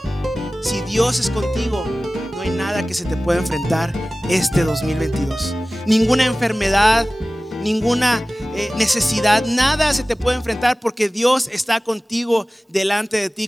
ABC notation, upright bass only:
X:1
M:4/4
L:1/8
Q:"Swing" 1/4=201
K:Bb
V:1 name="Upright bass" clef=bass
G,,,2 G,,,2 A,,,2 =B,,,2 | C,,4 G,,,4 | F,,4 C,,4 | B,,,2 G,,,2 A,,,2 B,,,2 |
C,,4 F,,4 | B,,,4 F,,,4 | =E,,4 A,,,4 | D,,4 A,,,4 |
G,,,4 D,,4 |]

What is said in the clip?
Si Dios es contigo, no hay nada que se te pueda enfrentar este 2022. Ninguna enfermedad, ninguna eh, necesidad, nada se te puede enfrentar porque Dios está contigo delante de ti